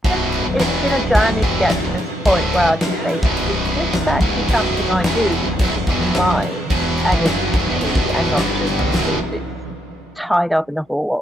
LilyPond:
<<
  \new Staff \with { instrumentName = "Distorted electric guitar" } { \clef bass \time 4/4 \key b \minor \tempo 4 = 108 <b,, fis, b,>8. <b,, fis,>16 <e, b, e>8. <b,, fis,>16 <b,, fis,>16 <b,, fis,>16 <e, b, e>8 <b,, fis,>16 <b,, fis,>16 r8 | <d, a, d>8. r4 <b,, fis, b,>4~ <b,, fis, b,>16 <b,, fis,>16 <b,, fis,>16 <cis, gis, cis>8 | <b,, fis, b,>8. <b,, fis,>16 <e, b, e>8. <b,, fis,>16 <b,, fis,>16 <b,, fis,>16 <e, b, e>8 <b,, fis,>16 <b,, fis,>16 r8 | <e, b, e>8. <a, e>16 <fis, cis fis>8 <b,, fis,>16 <e, b,>16 <b,, fis,>16 <e, b,>16 <b,, fis, b,>8 <g, d g>4 |
<b,, fis, b,>8 r2. r8 | }
  \new Staff \with { instrumentName = "Fingered electric bass" } { \clef bass \time 4/4 \key b \minor b,,,8. b,,,16 e,,8. b,,,16 b,,,16 b,,,16 e,,8 b,,,16 b,,,16 r8 | d,,8. r4 b,,,4~ b,,,16 b,,,16 b,,,16 cis,,8 | b,,,8. b,,,16 e,,8. b,,,16 b,,,16 b,,,16 e,,8 b,,,16 b,,,16 r8 | e,,8. a,,16 fis,,8 b,,,16 e,,16 b,,,16 e,,16 b,,,8 g,,4 |
b,,,8 r2. r8 | }
  \new DrumStaff \with { instrumentName = "Drums" } \drummode { \time 4/4 <cymc bd>8 cymc8 <cymc sn>8 cymc8 <cymc bd>8 <cymc bd>8 <cymc sn>8 cymc8 | <cymc bd>8 cymc8 <cymc sn>8 cymc16 bd16 cymc8 cymc8 <cymc sn>8 <cymc bd>8 | <cymc bd>8 cymc8 <cymc sn>8 cymc8 <cymc bd>8 <cymc bd>16 sn16 <cymc sn>8 cymc8 | <cymc bd>8 cymc16 bd16 <cymc sn>8 <cymc bd>8 cymc16 bd16 cymc16 sn16 <cymc sn>8 sn16 tomfh16 |
<cymc sn>4 r4 r4 r4 | }
>>